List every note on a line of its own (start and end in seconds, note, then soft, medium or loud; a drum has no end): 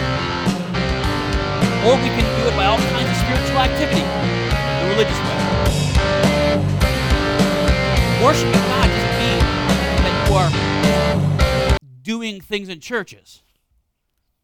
0.00 0.14 C2 medium
0.00 0.15 C3 medium
0.00 0.15 G3 medium
0.00 0.15 C4 medium
0.14 0.42 F1 medium
0.14 0.44 F2 medium
0.14 0.44 C3 medium
0.14 0.45 F3 medium
0.45 muted picked electric bass stroke soft
0.45 muted overdriven electric guitar stroke medium
0.45 snare medium
0.45 open hi-hat soft
0.73 1.01 C2 medium
0.73 1.02 C3 medium
0.73 1.02 G3 medium
0.73 1.03 C4 medium
0.89 kick medium
1.03 1.58 G1 medium
1.03 1.60 G2 medium
1.03 1.60 D3 medium
1.03 1.60 G3 medium
1.03 kick medium
1.03 open hi-hat soft
1.33 kick medium
1.61 2.15 A#1 medium
1.61 2.19 A#2 medium
1.61 2.19 F3 medium
1.61 2.19 A#3 medium
1.61 snare loud
1.61 open hi-hat soft
2.20 2.46 C2 medium
2.20 2.48 C3 medium
2.20 2.48 G3 medium
2.20 2.48 C4 medium
2.20 kick loud
2.20 open hi-hat soft
2.48 2.75 C#2 medium
2.48 2.76 C#3 medium
2.48 2.77 G#3 medium
2.48 2.77 C#4 medium
2.76 3.04 C2 medium
2.76 3.05 C3 medium
2.76 3.05 G3 medium
2.76 3.06 C4 loud
2.76 snare medium
2.76 open hi-hat soft
3.06 3.33 A#1 medium
3.06 3.34 A#2 medium
3.06 3.34 F3 medium
3.06 3.35 A#3 medium
3.21 kick medium
3.35 4.18 C#2 medium
3.35 4.21 C#3 medium
3.35 4.21 G#3 medium
3.35 4.21 C#4 medium
3.35 kick medium
3.35 open hi-hat soft
3.65 kick medium
3.93 snare loud
3.93 open hi-hat medium
4.22 4.49 A#1 medium
4.22 4.48 A#2 medium
4.22 4.49 F3 medium
4.22 4.49 A#3 medium
4.48 5.05 C#2 medium
4.48 5.06 C#3 medium
4.48 5.07 G#3 medium
4.48 5.07 C#4 medium
4.48 kick loud
4.48 open hi-hat soft
5.09 5.62 G1 medium
5.09 5.65 G2 medium
5.09 5.65 D3 medium
5.09 5.66 G3 medium
5.09 kick soft
5.24 snare medium
5.38 snare medium
5.52 floor tom medium
5.65 5.93 G1 medium
5.65 5.89 G2 medium
5.65 5.90 D3 medium
5.65 kick medium
5.65 crash loud
5.95 6.22 G1 medium
5.95 6.24 G2 medium
5.95 6.23 D3 medium
5.95 6.24 G3 loud
5.95 kick loud
6.23 6.50 D2 medium
6.23 6.52 D3 medium
6.23 6.52 A3 medium
6.23 6.53 D4 loud
6.23 snare loud
6.23 open hi-hat medium
6.51 6.79 G1 medium
6.51 6.76 G2 medium
6.51 6.76 D3 medium
6.67 snare soft
6.80 7.08 C2 medium
6.80 7.09 C3 medium
6.80 7.09 G3 loud
6.80 7.10 C4 loud
6.80 kick loud
6.80 open hi-hat medium
7.10 7.64 G1 loud
7.10 7.67 G2 medium
7.10 7.67 D3 medium
7.10 7.66 G3 loud
7.10 kick loud
7.39 snare loud
7.39 open hi-hat medium
7.67 7.95 C2 loud
7.67 7.96 C3 medium
7.67 7.96 G3 medium
7.67 7.96 C4 loud
7.67 kick loud
7.96 8.50 A#1 medium
7.96 8.52 A#2 medium
7.96 8.53 F3 medium
7.96 8.53 A#3 medium
7.96 kick loud
7.96 open hi-hat medium
8.53 8.80 G1 medium
8.53 8.81 G2 medium
8.53 8.82 D3 loud
8.53 8.82 G3 loud
8.53 snare loud
8.53 open hi-hat medium
8.82 9.36 A#1 loud
8.82 9.39 A#2 medium
8.82 9.39 F3 loud
8.82 9.39 A#3 loud
8.82 kick loud
9.12 open hi-hat medium
9.40 9.67 G1 medium
9.40 9.68 G2 medium
9.40 9.67 D3 loud
9.40 9.67 G3 loud
9.40 kick loud
9.68 9.95 C#2 medium
9.68 9.96 C#3 medium
9.68 9.96 G#3 medium
9.68 9.96 C#4 loud
9.68 snare loud
9.68 open hi-hat medium
9.97 10.24 G1 loud
9.97 10.24 G2 medium
9.97 10.25 D3 medium
9.97 10.26 G3 loud
9.97 kick loud
10.26 10.53 G1 medium
10.26 10.49 G2 medium
10.26 10.49 D3 medium
10.26 kick medium
10.26 crash loud
10.53 10.82 G1 medium
10.53 10.81 G2 medium
10.53 10.81 D3 loud
10.53 10.82 G3 loud
10.82 11.10 D2 loud
10.82 11.10 D3 medium
10.82 11.11 A3 loud
10.82 11.11 D4 loud
10.82 snare loud
10.82 open hi-hat medium
11.11 11.39 G1 medium
11.11 11.34 G2 medium
11.11 11.35 D3 medium
11.39 11.67 C2 medium
11.39 11.68 C3 medium
11.39 11.68 G3 loud
11.39 11.68 C4 loud
11.39 kick loud
11.39 open hi-hat medium
11.68 11.77 G1 medium
11.68 11.77 G2 medium
11.68 11.77 D3 loud
11.68 11.77 G3 loud
11.68 kick loud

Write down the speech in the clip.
Or we can do it by all kinds of spiritual activity, the religious way. Worshiping God doesn't mean that you are doing things in churches.